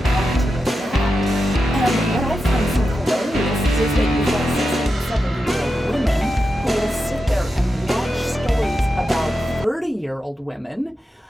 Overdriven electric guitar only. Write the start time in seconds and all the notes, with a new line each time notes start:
0.05 E2 B2 E3
0.34 E2 B2
0.94 G2 D3 G3
1.54 E2 B2 E3
1.85 A2 E3 A3
2.15 E2 B2
2.44 E2 B2 E3
2.73 E2 B2
3.35 G2 D3 G3
3.64 D3 A3 D4
3.94 D3 A3 D4
4.24 E2 B2 E3
4.54 D3 A3 D4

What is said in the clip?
want to adapt and what I find so hilarious is that you've got 60 and 70 year old women who will sit there and watch stories about 30 year old women